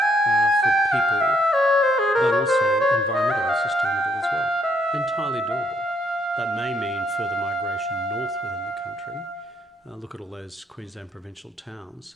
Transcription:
0, 0, Header, 1, 2, 480
1, 0, Start_track
1, 0, Key_signature, -4, "minor"
1, 0, Tempo, 605449
1, 959, Time_signature, 3, 2, 24, 8
1, 1443, Tempo, 657174
1, 2403, Tempo, 710900
1, 2883, Tempo, 781250
1, 3363, Tempo, 878477
1, 4803, Tempo, 859599
1, 7133, End_track
2, 0, Start_track
2, 0, Title_t, "Oboe"
2, 0, Program_c, 0, 68
2, 13, Note_on_c, 0, 80, 100
2, 489, Note_off_c, 0, 80, 0
2, 496, Note_on_c, 0, 79, 104
2, 730, Note_on_c, 0, 77, 83
2, 742, Note_off_c, 0, 79, 0
2, 959, Note_on_c, 0, 76, 82
2, 971, Note_off_c, 0, 77, 0
2, 1213, Note_on_c, 0, 73, 87
2, 1225, Note_off_c, 0, 76, 0
2, 1450, Note_on_c, 0, 72, 74
2, 1461, Note_off_c, 0, 73, 0
2, 1565, Note_on_c, 0, 68, 69
2, 1576, Note_off_c, 0, 72, 0
2, 1678, Note_off_c, 0, 68, 0
2, 1682, Note_on_c, 0, 70, 70
2, 1795, Note_off_c, 0, 70, 0
2, 1807, Note_on_c, 0, 73, 70
2, 1858, Note_off_c, 0, 73, 0
2, 1927, Note_on_c, 0, 72, 77
2, 2160, Note_off_c, 0, 72, 0
2, 2165, Note_on_c, 0, 73, 77
2, 2274, Note_off_c, 0, 73, 0
2, 2408, Note_on_c, 0, 75, 73
2, 2520, Note_on_c, 0, 79, 66
2, 2530, Note_off_c, 0, 75, 0
2, 2640, Note_on_c, 0, 77, 71
2, 2650, Note_off_c, 0, 79, 0
2, 2886, Note_on_c, 0, 79, 72
2, 2895, Note_off_c, 0, 77, 0
2, 3112, Note_off_c, 0, 79, 0
2, 3116, Note_on_c, 0, 77, 62
2, 3358, Note_off_c, 0, 77, 0
2, 3367, Note_on_c, 0, 76, 65
2, 3832, Note_off_c, 0, 76, 0
2, 3840, Note_on_c, 0, 77, 57
2, 6014, Note_off_c, 0, 77, 0
2, 7133, End_track
0, 0, End_of_file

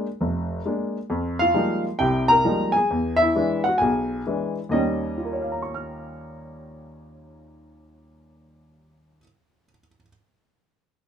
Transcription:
0, 0, Header, 1, 2, 480
1, 0, Start_track
1, 0, Tempo, 451467
1, 1163, Time_signature, 4, 2, 24, 8
1, 11776, End_track
2, 0, Start_track
2, 0, Title_t, "Grand piano"
2, 0, Program_c, 0, 0
2, 220, Note_on_c, 0, 29, 62
2, 629, Note_off_c, 0, 29, 0
2, 697, Note_on_c, 0, 56, 50
2, 700, Note_on_c, 0, 58, 42
2, 707, Note_on_c, 0, 62, 53
2, 1027, Note_off_c, 0, 56, 0
2, 1028, Note_off_c, 0, 58, 0
2, 1032, Note_off_c, 0, 62, 0
2, 1167, Note_on_c, 0, 41, 62
2, 1482, Note_on_c, 0, 77, 100
2, 1504, Note_on_c, 0, 65, 71
2, 1582, Note_off_c, 0, 41, 0
2, 1639, Note_on_c, 0, 53, 51
2, 1640, Note_on_c, 0, 55, 45
2, 1643, Note_on_c, 0, 56, 46
2, 1645, Note_on_c, 0, 63, 54
2, 1646, Note_on_c, 0, 58, 44
2, 1928, Note_off_c, 0, 77, 0
2, 1940, Note_off_c, 0, 65, 0
2, 1977, Note_off_c, 0, 53, 0
2, 1978, Note_off_c, 0, 55, 0
2, 1979, Note_off_c, 0, 56, 0
2, 1980, Note_off_c, 0, 63, 0
2, 1981, Note_off_c, 0, 58, 0
2, 2113, Note_on_c, 0, 79, 91
2, 2125, Note_on_c, 0, 48, 64
2, 2132, Note_on_c, 0, 36, 59
2, 2133, Note_on_c, 0, 67, 69
2, 2426, Note_off_c, 0, 67, 0
2, 2427, Note_on_c, 0, 82, 104
2, 2448, Note_off_c, 0, 79, 0
2, 2459, Note_on_c, 0, 70, 66
2, 2540, Note_off_c, 0, 48, 0
2, 2544, Note_off_c, 0, 36, 0
2, 2602, Note_on_c, 0, 53, 47
2, 2605, Note_on_c, 0, 55, 45
2, 2605, Note_on_c, 0, 56, 43
2, 2605, Note_on_c, 0, 58, 43
2, 2606, Note_on_c, 0, 63, 49
2, 2894, Note_on_c, 0, 80, 79
2, 2898, Note_off_c, 0, 70, 0
2, 2929, Note_off_c, 0, 82, 0
2, 2938, Note_off_c, 0, 53, 0
2, 2940, Note_off_c, 0, 55, 0
2, 2940, Note_off_c, 0, 56, 0
2, 2940, Note_off_c, 0, 58, 0
2, 2940, Note_off_c, 0, 63, 0
2, 2941, Note_on_c, 0, 68, 68
2, 3090, Note_on_c, 0, 40, 61
2, 3353, Note_off_c, 0, 80, 0
2, 3365, Note_on_c, 0, 76, 97
2, 3378, Note_off_c, 0, 68, 0
2, 3425, Note_on_c, 0, 64, 64
2, 3503, Note_off_c, 0, 40, 0
2, 3567, Note_on_c, 0, 56, 49
2, 3568, Note_on_c, 0, 52, 54
2, 3574, Note_on_c, 0, 62, 58
2, 3828, Note_off_c, 0, 76, 0
2, 3860, Note_off_c, 0, 64, 0
2, 3869, Note_on_c, 0, 78, 80
2, 3901, Note_off_c, 0, 52, 0
2, 3901, Note_off_c, 0, 56, 0
2, 3904, Note_off_c, 0, 62, 0
2, 3920, Note_on_c, 0, 66, 54
2, 4018, Note_on_c, 0, 80, 72
2, 4023, Note_off_c, 0, 78, 0
2, 4050, Note_off_c, 0, 66, 0
2, 4052, Note_on_c, 0, 35, 64
2, 4066, Note_on_c, 0, 68, 55
2, 4464, Note_off_c, 0, 35, 0
2, 4536, Note_on_c, 0, 52, 46
2, 4544, Note_on_c, 0, 56, 39
2, 4546, Note_on_c, 0, 62, 49
2, 4788, Note_off_c, 0, 80, 0
2, 4812, Note_off_c, 0, 68, 0
2, 4865, Note_off_c, 0, 52, 0
2, 4869, Note_off_c, 0, 56, 0
2, 4870, Note_off_c, 0, 62, 0
2, 4990, Note_on_c, 0, 39, 57
2, 5003, Note_on_c, 0, 51, 52
2, 5013, Note_on_c, 0, 75, 71
2, 5017, Note_on_c, 0, 55, 54
2, 5029, Note_on_c, 0, 61, 64
2, 5503, Note_on_c, 0, 65, 38
2, 5580, Note_on_c, 0, 70, 35
2, 5668, Note_on_c, 0, 73, 37
2, 5761, Note_on_c, 0, 77, 34
2, 5867, Note_on_c, 0, 82, 33
2, 5980, Note_on_c, 0, 85, 34
2, 6107, Note_on_c, 0, 89, 29
2, 9747, Note_off_c, 0, 75, 0
2, 9766, Note_off_c, 0, 39, 0
2, 9779, Note_off_c, 0, 51, 0
2, 9793, Note_off_c, 0, 55, 0
2, 9806, Note_off_c, 0, 61, 0
2, 10237, Note_off_c, 0, 65, 0
2, 10314, Note_off_c, 0, 70, 0
2, 10402, Note_off_c, 0, 73, 0
2, 10495, Note_off_c, 0, 77, 0
2, 10587, Note_off_c, 0, 82, 0
2, 10644, Note_off_c, 0, 85, 0
2, 10707, Note_off_c, 0, 89, 0
2, 11776, End_track
0, 0, End_of_file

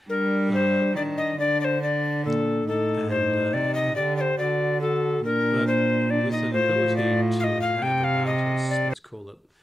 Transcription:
0, 0, Header, 1, 4, 480
1, 0, Start_track
1, 0, Key_signature, -2, "minor"
1, 0, Tempo, 430108
1, 102, Time_signature, 3, 2, 24, 8
1, 9973, End_track
2, 0, Start_track
2, 0, Title_t, "Recorder"
2, 0, Program_c, 0, 74
2, 105, Note_on_c, 0, 70, 74
2, 551, Note_off_c, 0, 70, 0
2, 597, Note_on_c, 0, 72, 79
2, 1062, Note_off_c, 0, 72, 0
2, 1072, Note_on_c, 0, 74, 80
2, 1139, Note_off_c, 0, 74, 0
2, 1312, Note_on_c, 0, 75, 83
2, 1545, Note_off_c, 0, 75, 0
2, 1556, Note_on_c, 0, 74, 89
2, 1787, Note_off_c, 0, 74, 0
2, 1797, Note_on_c, 0, 74, 71
2, 1835, Note_on_c, 0, 72, 77
2, 1847, Note_off_c, 0, 74, 0
2, 2028, Note_off_c, 0, 72, 0
2, 2038, Note_on_c, 0, 74, 69
2, 2503, Note_off_c, 0, 74, 0
2, 2509, Note_on_c, 0, 69, 80
2, 2978, Note_off_c, 0, 69, 0
2, 2993, Note_on_c, 0, 69, 76
2, 3456, Note_off_c, 0, 69, 0
2, 3463, Note_on_c, 0, 72, 76
2, 3943, Note_on_c, 0, 74, 84
2, 3960, Note_off_c, 0, 72, 0
2, 4175, Note_off_c, 0, 74, 0
2, 4182, Note_on_c, 0, 75, 85
2, 4412, Note_off_c, 0, 75, 0
2, 4418, Note_on_c, 0, 74, 85
2, 4642, Note_off_c, 0, 74, 0
2, 4648, Note_on_c, 0, 74, 70
2, 4696, Note_on_c, 0, 72, 76
2, 4708, Note_off_c, 0, 74, 0
2, 4886, Note_off_c, 0, 72, 0
2, 4892, Note_on_c, 0, 74, 71
2, 5361, Note_off_c, 0, 74, 0
2, 5367, Note_on_c, 0, 69, 81
2, 5841, Note_off_c, 0, 69, 0
2, 5853, Note_on_c, 0, 70, 86
2, 6324, Note_off_c, 0, 70, 0
2, 6330, Note_on_c, 0, 72, 80
2, 6811, Note_on_c, 0, 74, 87
2, 6828, Note_off_c, 0, 72, 0
2, 7042, Note_off_c, 0, 74, 0
2, 7049, Note_on_c, 0, 75, 84
2, 7281, Note_off_c, 0, 75, 0
2, 7288, Note_on_c, 0, 72, 82
2, 7761, Note_off_c, 0, 72, 0
2, 7774, Note_on_c, 0, 74, 80
2, 8039, Note_off_c, 0, 74, 0
2, 8255, Note_on_c, 0, 77, 86
2, 8302, Note_on_c, 0, 75, 94
2, 8313, Note_off_c, 0, 77, 0
2, 8490, Note_off_c, 0, 75, 0
2, 8498, Note_on_c, 0, 77, 88
2, 8732, Note_on_c, 0, 79, 91
2, 8749, Note_off_c, 0, 77, 0
2, 8973, Note_on_c, 0, 77, 103
2, 8989, Note_off_c, 0, 79, 0
2, 9215, Note_off_c, 0, 77, 0
2, 9224, Note_on_c, 0, 75, 81
2, 9694, Note_off_c, 0, 75, 0
2, 9707, Note_on_c, 0, 74, 80
2, 9941, Note_off_c, 0, 74, 0
2, 9973, End_track
3, 0, Start_track
3, 0, Title_t, "Trombone"
3, 0, Program_c, 1, 57
3, 97, Note_on_c, 1, 62, 52
3, 1017, Note_off_c, 1, 62, 0
3, 1063, Note_on_c, 1, 62, 58
3, 1536, Note_off_c, 1, 62, 0
3, 1549, Note_on_c, 1, 62, 61
3, 2019, Note_off_c, 1, 62, 0
3, 2033, Note_on_c, 1, 62, 49
3, 2500, Note_off_c, 1, 62, 0
3, 2510, Note_on_c, 1, 62, 64
3, 2988, Note_on_c, 1, 63, 61
3, 3004, Note_off_c, 1, 62, 0
3, 3459, Note_off_c, 1, 63, 0
3, 3465, Note_on_c, 1, 63, 59
3, 4404, Note_off_c, 1, 63, 0
3, 4425, Note_on_c, 1, 67, 61
3, 4901, Note_on_c, 1, 66, 56
3, 4917, Note_off_c, 1, 67, 0
3, 5369, Note_off_c, 1, 66, 0
3, 5375, Note_on_c, 1, 66, 65
3, 5845, Note_off_c, 1, 66, 0
3, 5852, Note_on_c, 1, 62, 54
3, 6767, Note_off_c, 1, 62, 0
3, 6811, Note_on_c, 1, 62, 65
3, 6920, Note_off_c, 1, 62, 0
3, 7054, Note_on_c, 1, 63, 60
3, 7289, Note_off_c, 1, 63, 0
3, 7299, Note_on_c, 1, 65, 69
3, 8708, Note_off_c, 1, 65, 0
3, 8732, Note_on_c, 1, 67, 61
3, 9205, Note_off_c, 1, 67, 0
3, 9217, Note_on_c, 1, 67, 61
3, 9973, Note_off_c, 1, 67, 0
3, 9973, End_track
4, 0, Start_track
4, 0, Title_t, "Cello"
4, 0, Program_c, 2, 42
4, 99, Note_on_c, 2, 55, 63
4, 1062, Note_on_c, 2, 51, 53
4, 1079, Note_off_c, 2, 55, 0
4, 1540, Note_off_c, 2, 51, 0
4, 1546, Note_on_c, 2, 50, 60
4, 2515, Note_on_c, 2, 46, 55
4, 2532, Note_off_c, 2, 50, 0
4, 2981, Note_off_c, 2, 46, 0
4, 2987, Note_on_c, 2, 45, 65
4, 3943, Note_on_c, 2, 48, 56
4, 3959, Note_off_c, 2, 45, 0
4, 4414, Note_off_c, 2, 48, 0
4, 4420, Note_on_c, 2, 50, 56
4, 4891, Note_off_c, 2, 50, 0
4, 4898, Note_on_c, 2, 50, 55
4, 5836, Note_off_c, 2, 50, 0
4, 5854, Note_on_c, 2, 46, 76
4, 7291, Note_on_c, 2, 45, 76
4, 7308, Note_off_c, 2, 46, 0
4, 8730, Note_off_c, 2, 45, 0
4, 8737, Note_on_c, 2, 48, 70
4, 9973, Note_off_c, 2, 48, 0
4, 9973, End_track
0, 0, End_of_file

